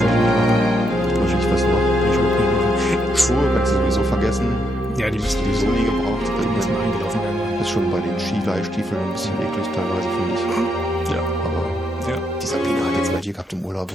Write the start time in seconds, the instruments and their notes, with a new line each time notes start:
Already playing: double bass section A#1, tuba A#1, trombone section F3 C#4, viola section C#4 F4, trumpet section F4, clarinet C#5
0.07 french horn section G3, cello section G3, flute A#4, violin section D#5 G5
0.87 double bass section C2, tuba C2, cello section F3, french horn section F3, trombone section C4, viola section C4 G#4, flute G#4, trumpet section G#4, violin section C5 F5, clarinet C5
1.98 bassoon C3
3.08 double bass section C2, tuba C2, trombone section E3, bassoon C4, viola section C4 G4, trumpet section G4
4.17 bassoon A#3
5.21 double bass section F2, bassoon F3, cello section C4, viola section F4, french horn section G#4, clarinet G#4, violin section C5 G#5 C6, flute F5, concert bass drum, crash
5.69 bassoon F3, clarinet G#4, flute F5
6.18 bassoon F3, cello section A#3, french horn section G4, clarinet G#4, flute F5, violin section A#5
6.66 bassoon F3, clarinet G#4, flute F5
7.13 bassoon F3, cello section G#3, french horn section F4, clarinet G#4, flute F5, violin section G#5
7.61 bassoon F3, clarinet G#4, flute F5
7.84 cello section G3, violin section G5
8.05 bassoon F3, french horn section C4, clarinet G#4, flute F5
8.50 cello section F3, bassoon F3, clarinet G#4, flute F5, violin section F5
8.72 cello section G#3, violin section G#5
8.92 bassoon G3, cello section A#3, french horn section C#4, viola section G4 A#4, clarinet G4, flute C#5, violin section C#5 G5 A#5
9.37 bassoon G3, french horn section D#4, clarinet G4, flute C#5
9.82 bassoon G3, french horn section F4, clarinet G4, flute C#5
10.28 bassoon G3, clarinet G4, flute C#5
10.72 double bass section E2, bassoon G3, french horn section G4, clarinet G4, violin section C5, flute C5
11.15 bassoon G3, clarinet G4, flute C5
11.60 bassoon G3, french horn section E4, clarinet G4, flute C5
12.03 bassoon G3, clarinet G4, french horn section G4, flute C5
12.48 double bass section F2, bassoon F3, cello section C#4, viola section F4 G#4, french horn section F4, clarinet G#4, flute C5, violin section G#5 C#6
12.93 bassoon F3, french horn section D#4, clarinet G#4, flute C5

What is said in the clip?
Würde ich nicht machen. Macht man nicht. Was noch? Würde ich überhaupt nicht machen. Schuhe kannst du sowieso vergessen. Ja, die ich müssen sowieso die müssen nie gebraucht. Die Ich müssen eingelaufen werden. Ne? das ist schon bei den Skileihstiefeln ein bisschen Mhm. eklig teilweise, finde ich. Ja. Aber Ja. die Sabine hat jetzt welche gehabt im Urlaub.